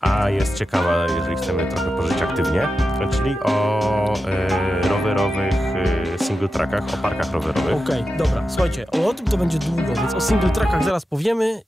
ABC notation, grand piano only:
X:1
M:4/4
L:1/16
Q:1/4=88
K:Cm
V:1 name="Grand piano" clef=bass
C,,2 z4 C,,3 C,,3 B,,, C, C,,2 | C,,2 z4 C,,3 C,,3 B,,, C, C,,2 | C,,2 z4 C,,3 C,,3 B,,, C, C,,2 | C,,2 z4 C,,3 C,,3 B,,, D,, E,, F,, |]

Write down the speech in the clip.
a jest ciekawa, jeżeli chcemy trochę pożyć aktywnie, czyli o e, rowerowych e, single trackach, o parkach rowerowych. Okej, dobra, słuchajcie, o, o tym to będzie długo, więc o single trackach zaraz powiemy